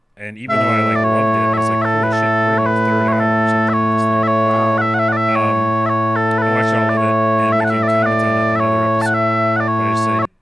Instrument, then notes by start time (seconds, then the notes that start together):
bagpipes
0.49 A2 A3 E5
0.96 D5
1.04 C#5
1.53 C#5 E5
1.82 A4 E5
2.03 B4
2.13 A4
2.58 C#5
2.66 B4
3.08 C#5
3.12 B4
3.20 A4
3.69 E5
3.73 C#5
4.23 E5
4.27 C#5
4.78 E5 F#5
4.94 F#5
4.99 E5
5.09 D5 F#5
5.17 E5
5.35 C#5
5.86 C#5 E5
6.16 A4
6.38 A4 B4
6.89 D5
6.97 C#5
7.52 E5
7.61 F#5 A5
7.70 E5
7.83 D5
7.88 E5
8.03 D5 F#5
8.56 C#5 E5
9.02 A5
9.06 F#5
9.14 E5
9.56 F#5
9.60 D5
9.68 C#5
10.19 C#5 E5